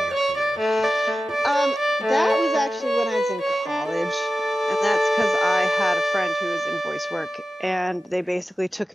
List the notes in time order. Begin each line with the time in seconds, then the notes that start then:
Already playing: D5
0.14 C#5
0.37 D5
0.59 A3
0.84 D5
1.08 A3
1.31 D5
1.55 C#5
1.79 D5
2.04 A3
2.30 C#5
2.55 A3
2.83 C#5
3.12 B4
3.41 C#5
3.68 D4
3.92 A4 D5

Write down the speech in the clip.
your career? Um, that was actually when i was in college and that's because i had a friend who was in voice work and they basically took